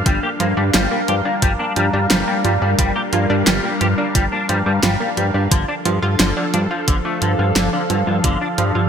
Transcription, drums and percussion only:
0.06 kick, closed hi-hat
0.40 closed hi-hat
0.74 snare, closed hi-hat
1.08 closed hi-hat
1.42 kick, closed hi-hat
1.76 closed hi-hat
2.10 snare, closed hi-hat
2.45 closed hi-hat
2.79 kick, closed hi-hat
3.13 closed hi-hat
3.47 snare, closed hi-hat
3.81 closed hi-hat
4.15 kick, closed hi-hat
4.49 closed hi-hat
4.83 snare, closed hi-hat
5.17 closed hi-hat
5.51 kick, closed hi-hat
5.85 closed hi-hat
6.20 snare, closed hi-hat
6.54 closed hi-hat
6.88 kick, closed hi-hat
7.22 closed hi-hat
7.56 snare, closed hi-hat
7.90 closed hi-hat
8.24 kick, closed hi-hat
8.58 closed hi-hat

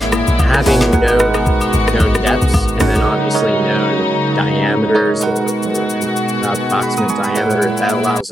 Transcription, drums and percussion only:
0.00 snare, shaker
0.12 cross-stick, high agogo, shaker
0.27 shaker
0.39 kick, high agogo, low woodblock, shaker
0.54 cross-stick, shaker
0.66 open hi-hat, shaker
0.81 snare, high agogo, shaker
0.93 kick, shaker
1.08 high agogo, shaker
1.19 cross-stick, shaker
1.34 cross-stick, high agogo, shaker
1.46 kick, shaker
1.61 high agogo, shaker
1.73 shaker
1.88 cross-stick, shaker
2.00 kick, high agogo, shaker
2.15 cross-stick, shaker
2.27 high agogo, shaker
2.42 shaker
2.53 kick, high agogo, low woodblock, shaker
2.68 shaker
2.80 cross-stick, open hi-hat, shaker
2.95 high agogo, shaker
5.21 shaker
5.36 shaker
5.48 shaker
5.63 shaker
5.75 shaker
5.90 shaker
6.02 shaker
6.16 shaker
6.29 shaker
6.43 shaker
6.55 shaker
6.70 shaker
6.82 shaker
6.97 shaker
7.09 shaker
7.23 shaker
7.36 shaker
7.50 shaker
7.62 shaker
7.77 shaker
7.89 shaker
8.04 shaker
8.16 shaker

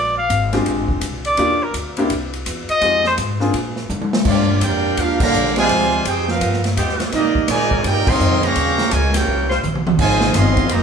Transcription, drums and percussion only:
0.30 hi-hat pedal, ride
0.53 snare, ride
0.66 ride
0.88 kick
1.01 hi-hat pedal, ride
1.25 ride
1.37 ride
1.74 hi-hat pedal, ride
1.97 ride
2.10 ride
2.33 ride
2.46 hi-hat pedal, ride
2.69 ride
2.81 ride
3.04 snare
3.18 hi-hat pedal, ride
3.40 snare
3.54 ride
3.76 snare
3.90 hi-hat pedal, high tom
4.01 high tom
4.13 snare
4.25 kick, crash
4.61 hi-hat pedal, ride
4.97 ride
5.20 kick, crash
5.33 hi-hat pedal
5.45 snare
5.56 snare, ride
5.69 ride
6.05 hi-hat pedal, ride
6.28 snare
6.41 ride
6.53 snare
6.64 snare, ride
6.77 hi-hat pedal, ride
6.89 snare
7.00 snare, ride
7.12 snare, ride
7.35 kick
7.48 snare, hi-hat pedal, ride
7.71 kick
7.84 ride
8.07 kick, crash
8.20 hi-hat pedal
8.43 ride
8.55 ride
8.78 snare
8.91 hi-hat pedal, ride
9.14 snare, ride
9.50 snare
9.63 hi-hat pedal, mid tom
9.75 mid tom
9.87 mid tom
9.99 kick, crash
10.21 snare
10.34 snare, hi-hat pedal, ride
10.57 kick, ride
10.69 ride

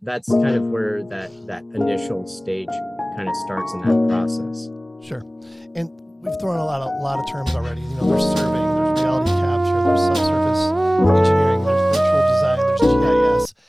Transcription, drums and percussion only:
7.46 brush sweep, snare
8.36 snare, hi-hat pedal
8.95 snare
9.26 brush sweep, snare
10.14 snare, hi-hat pedal
11.04 brush sweep
11.93 snare, hi-hat pedal
12.81 brush sweep, snare

